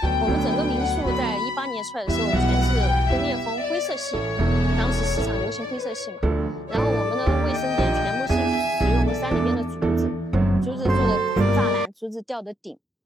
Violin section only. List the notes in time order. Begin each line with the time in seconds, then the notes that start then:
0.03 G5
0.80 F#5
1.05 B5
2.09 E5
2.35 F#5
2.85 G5
3.10 E5
3.61 D5
3.87 C#5
5.60 D5
5.70 C#5
5.80 B4
5.89 C#5
6.68 C#5
6.76 A4
7.52 D#5
8.29 E5
9.05 A4
10.86 A4
11.38 A#4